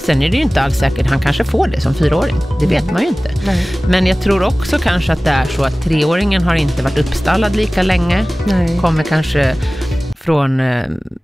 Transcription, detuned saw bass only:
0.13 B1
0.51 B1
0.99 B1
1.46 D2
1.65 B1
1.74 D2
1.84 B1
2.79 F#1
3.17 B1
3.55 B1
4.03 B1
4.69 D2
4.88 B1
5.83 F#1
6.21 B1
6.59 B1
7.06 B1
7.54 A1
7.73 F#1
7.91 B1
8.86 F#1
9.24 B1
9.63 B1

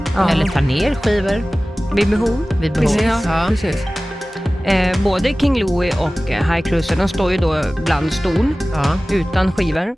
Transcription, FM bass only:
0.31 G1
0.80 G1
1.04 G1
1.29 G1
1.77 G1
2.26 G1
2.75 G1
2.99 G1
3.24 G1
3.72 G1
4.70 G1
4.94 G1
5.19 G1
5.68 G1
6.16 G1
6.65 G1
6.90 G1
7.14 G1
7.63 G1
8.11 G1
8.60 G1
8.85 G1
9.09 G1
9.58 G1

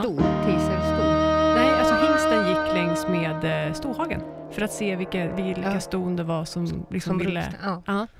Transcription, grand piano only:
Already playing: G#3 C4 D4 F4
0.18 D#2 D#3 G3 D#4 F4
1.56 A#4
1.64 D5
1.72 F5
1.80 A#5
1.90 D6
2.01 F6
2.13 A#6

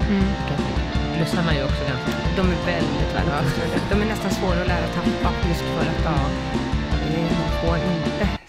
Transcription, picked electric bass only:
0.21 C2
0.40 C2
0.58 C2
0.76 D2
0.95 D2
1.32 D2
1.69 D2
2.06 D2
2.26 E2
2.44 F1
2.62 F1
2.81 F1
3.18 F1
3.36 F1
3.56 F1
3.74 A1
3.93 A#1
4.31 A#1
4.68 A#1
5.04 A#1
5.24 D2
5.43 C2
5.59 C2
5.79 C2
6.17 C2
6.35 C2
6.52 C2
6.73 D2
6.92 D2
7.28 D2
7.67 D2
8.03 D2
8.24 G2

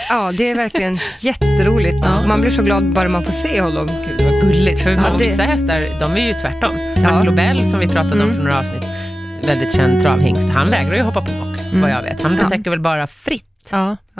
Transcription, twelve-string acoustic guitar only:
1.41 G#4
2.03 E4
2.34 C#4
2.95 D#4
3.26 E4
3.88 E4
4.19 G#4
4.80 E4
5.11 C#4
5.73 D#4
6.04 E4
6.65 E4
6.96 F#4
7.58 D#4
7.89 C#4
8.51 D#4
8.82 E4
9.43 E4
9.74 F#4
10.35 D#4
10.66 C#4
11.28 D#4
11.58 E4
12.19 E4

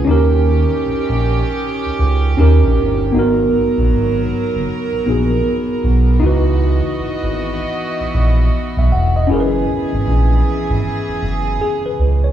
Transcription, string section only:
0.06 D#3 C#4 G4
2.37 D#3
3.13 F#3 B3 A#4
6.22 E3 F#4 D#5
9.29 E3 G#4

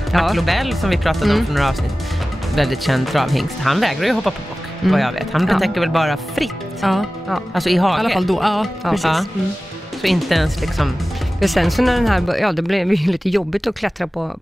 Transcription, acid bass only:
0.07 E3
0.28 E3
0.39 F3
0.50 E3
0.61 E3
0.71 E3
0.82 B3
0.93 E3
1.14 E3
1.25 D3
1.36 E3
1.46 G3
1.57 E4
1.68 F3
1.78 E3
1.89 G3
2.00 E3
2.11 E3
2.21 E3
2.32 G3
2.43 E3
2.53 B3
2.64 E3
2.86 E3
2.96 E3
3.07 D3
3.18 E3
3.28 D3
3.39 F4
10.36 E3
10.57 E3
10.68 F3
10.78 E3
10.89 E3
11.00 E3
11.11 B3
11.21 E3
11.43 E3
11.53 D3
11.64 E3
11.75 G3
11.86 E4
11.96 F3
12.07 E3
12.18 G3

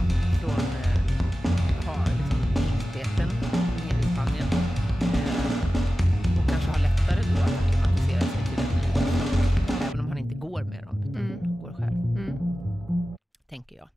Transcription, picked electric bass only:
0.10 C3
0.22 F2
0.47 G#2
0.58 C3
0.83 D#2
1.08 C3
1.46 F2
1.58 D#2
1.95 F2
2.07 A#2
2.19 C#3
2.31 A#2
2.69 G#2
3.05 G#2
3.18 C#3
3.30 A#2
3.54 F3
3.91 A#2
4.03 F3
4.16 A#2
4.40 C#3
4.52 F3
4.76 G#2
5.01 F3
6.00 F2
6.13 G#2
6.25 F2
6.62 D#2
6.98 D#2
7.11 G#2
7.23 F2
7.47 C3
7.85 F2
7.96 C3
8.09 F2
8.34 G#2
8.46 C3
8.70 D#2
8.95 C3
9.93 A#2
10.06 C#3
10.18 A#2
10.55 G#2
10.92 G#2
11.05 C#3
11.17 A#2
11.41 F3
11.78 A#2
11.91 F3
12.03 A#2
12.28 C#3
12.40 F3
12.64 G#2
12.89 F3

